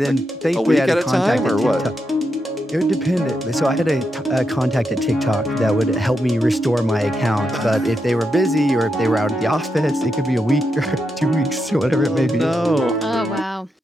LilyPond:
<<
  \new Staff \with { instrumentName = "Analog synth pad" } { \time 4/4 \key cis \minor \tempo 4 = 125 << { <cis' gis' e''>1~ | <cis' gis' e''>1~ | <cis' gis' e''>1~ | <cis' gis' e''>1 |
<fis' cis'' a''>1~ | <fis' cis'' a''>1 | <a e'>1 | } \\ { dis''1~ | dis''1~ | dis''1~ | dis''1 |
gis''1 | fis''1 | a'1 | } >> }
  \new Staff \with { instrumentName = "Synth pluck" } { \time 4/4 \key cis \minor cis'16 e'16 cis''16 gis'16 cis''16 dis'16 cis'16 e'16 cis''16 gis'16 cis''16 dis'16 cis'16 e'16 cis''16 gis'16 | cis''16 dis'16 cis'16 e'16 cis''16 gis'16 cis''16 dis'16 cis'16 e'16 cis''16 gis'16 cis''16 dis'16 cis'16 e'16 | cis''16 gis'16 cis''16 dis'16 cis'16 e'16 cis''16 gis'16 cis''16 dis'16 cis'16 e'16 cis''16 gis'16 cis''16 dis'16 | cis'16 e'16 cis''16 gis'16 cis''16 dis'16 cis'16 e'16 cis''16 gis'16 e''16 e''16 cis''16 gis'16 gis'16 gis16 |
cis'16 e'16 cis''16 gis'16 cis''16 dis'16 cis'16 e'16 cis''16 gis'16 cis''16 dis'16 cis'16 e'16 cis''16 gis'16 | cis''16 dis'16 cis'16 e'16 cis''16 gis'16 cis''16 dis'16 cis'16 e'16 cis''16 gis'16 cis''16 dis'16 cis'16 e'16 | cis''16 gis'16 cis''16 dis'16 cis'16 e'16 cis''16 gis'16 cis''16 dis'16 cis'16 e'16 cis''16 gis'16 cis''16 dis'16 | }
  \new Staff \with { instrumentName = "Analog polysynth" } { \time 4/4 \key cis \minor r2 r8 <cis gis cis'>8 r16 <cis gis cis'>8 r16 | r2 r8 <cis gis cis'>8 r16 <cis gis cis'>8 r16 | r2 r8 <cis gis cis'>8 r16 <cis gis cis'>8 r16 | r2 r8 <cis gis cis'>8 r16 <cis gis cis'>8 r16 |
r2 r8 <fis cis' fis'>8 r16 <fis cis' fis'>8 r16 | r2 r8 <fis cis' fis'>8 r16 <fis cis' fis'>8 r16 | r2 r8 <a e' a'>8 r16 <a e' a'>8 r16 | }
  \new DrumStaff \with { instrumentName = "Drums" } \drummode { \time 4/4 hh16 hh16 hh16 hh16 hh16 hh16 hh16 hh16 hh16 hh16 hh16 hh16 hh16 hh16 hh16 hh16 | hh16 hh16 hh16 hh16 hh16 hh16 hh16 hh16 hh16 hh16 hh16 hh16 hh16 hh16 hh16 hh16 | hh16 hh16 hh16 hh16 hh16 hh16 hh16 hh16 hh16 hh16 hh16 hh16 hh16 hh16 hh16 hh16 | hh16 hh16 hh16 hh16 hh16 hh16 hh16 hh16 hh16 hh16 hh16 hh16 hh16 hh16 hh16 hh16 |
hh16 hh16 hh16 hh16 hh16 hh16 hh16 hh16 hh16 hh16 hh16 hh16 hh16 hh16 hh16 hh16 | hh16 hh16 hh16 hh16 hh16 hh16 hh16 hh16 hh16 hh16 hh16 hh16 hh16 hh16 hh16 hh16 | hh16 hh16 hh16 hh16 hh16 hh16 hh16 hh16 hh16 hh16 hh16 hh16 hh16 hh16 hh16 hh16 | }
>>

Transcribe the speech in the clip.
then like, a week at a time, or what? It would depend. So I had a, t- a contact at TikTok that would help me restore my account. But if they were busy or if they were out of the office, it could be a week or two weeks or whatever oh, it may be. No. Oh wow.